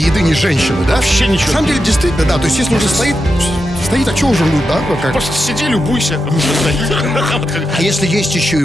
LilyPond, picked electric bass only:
\new Staff \with { instrumentName = "Picked electric bass" } { \clef bass \time 4/4 \key g \mixolydian \tempo 4 = 112 g,,8 g,,8 c,8 g,,8 g,8 g,,8 bes,,8 d,8 | c,4 cis,4 f,4 g,,4 | g,,1~ | g,,1 | }